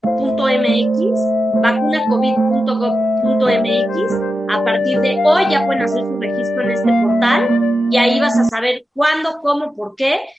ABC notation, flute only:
X:1
M:4/4
L:1/16
Q:1/4=141
K:Aphr
V:1 name="Flute"
f2 e2 d3 d z2 e6 | g2 a2 g3 f z2 e6 | e2 d2 c3 c z2 d6 | f2 g2 f3 e z2 d6 |
f2 e2 d3 d z2 e6 |]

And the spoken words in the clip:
.mx, vacunacovid.gov.mx. A partir de hoy ya pueden hacer su registro en este portal y ahí vas a saber cuándo, cómo, por qué.